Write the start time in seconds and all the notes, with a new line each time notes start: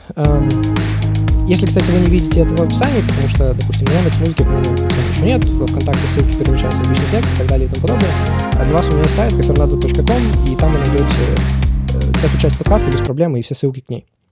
0.25 G#1 G#3 C4 D#4 G#4, kick, closed hi-hat
0.50 G#1, closed hi-hat
0.63 G#3 C4 D#4 G#4, closed hi-hat
0.76 G#1, snare, closed hi-hat
1.02 G#1 D#4, closed hi-hat
1.15 closed hi-hat
1.28 kick, closed hi-hat
1.54 G#1, closed hi-hat
1.67 closed hi-hat
1.80 G#1 D#4, snare, closed hi-hat
2.06 G#1, kick, closed hi-hat
2.18 closed hi-hat
2.31 G#1 G#3 C4 D#4 G#4, kick, closed hi-hat
2.57 G#1 A#3, closed hi-hat
2.70 G#3 C4 D#4 G#4, closed hi-hat
2.83 G#1, snare, closed hi-hat
3.09 G#1, snare, closed hi-hat
3.22 closed hi-hat
3.35 G#1, kick, closed hi-hat
3.61 G#1, closed hi-hat
3.74 closed hi-hat
3.87 snare, closed hi-hat
4.12 G#1, closed hi-hat
4.25 closed hi-hat
4.38 F1 G#3 C4 F4 G#4, kick, closed hi-hat
4.64 F1, closed hi-hat
4.77 G#3 C4 F4 G#4, closed hi-hat
4.90 F1, snare, closed hi-hat
5.16 F1 D#4, closed hi-hat
5.29 closed hi-hat
5.42 F1, kick, closed hi-hat
5.68 F1, closed hi-hat
5.81 closed hi-hat
5.93 F1 D#4, snare, closed hi-hat
6.19 F1, kick, closed hi-hat
6.32 closed hi-hat
6.45 F1 G#3 C4 F4 G#4, kick, closed hi-hat
6.71 F1 C4, closed hi-hat
6.84 G#3 C4 F4 G#4, closed hi-hat
6.97 F1, snare, closed hi-hat
7.23 F1, snare, closed hi-hat
7.36 closed hi-hat
7.49 F1, kick, closed hi-hat
7.75 F1, closed hi-hat
7.87 G#3 C4 F4 G#4, closed hi-hat
8.01 F1, snare, closed hi-hat
8.26 F1 G#3 C4 F4 A#4, closed hi-hat
8.39 closed hi-hat
8.52 C2 A#3 C4 D#4 G4, kick, closed hi-hat
8.78 C2, closed hi-hat
8.91 A#3 C4 D#4 G4, closed hi-hat
9.04 C2, snare, closed hi-hat
9.30 C2 F4, closed hi-hat
9.43 closed hi-hat
9.56 C2, kick, closed hi-hat
9.82 C2, closed hi-hat
9.95 closed hi-hat
10.08 F4, snare, closed hi-hat
10.33 C2, kick, closed hi-hat
10.46 closed hi-hat
10.59 C2 A#3 C4 D#4 G4, kick, closed hi-hat
10.85 C2 D4, closed hi-hat
10.98 A#3 C4 D#4 G4, closed hi-hat
11.11 C2, snare, closed hi-hat
11.37 C2, snare, closed hi-hat
11.50 closed hi-hat
11.62 C2, kick, closed hi-hat
11.88 C2, closed hi-hat
12.01 closed hi-hat
12.14 C2, snare, closed hi-hat
12.40 C2, closed hi-hat
12.53 closed hi-hat
12.66 G1 A#3 D4 F4 G4, kick, closed hi-hat
12.92 G1, closed hi-hat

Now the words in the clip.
эм, если, кстати, вы не видите этого в описании, потому что, допустим, на Яндекс Музыке, по-моему, описания еще нет, во ВКонтакте ссылки превращаются в обычный текст и так далее и тому подобное, для вас у меня есть сайт kafernado.com, и там вы найдете э, эту часть подкаста без проблем и все ссылки к ней.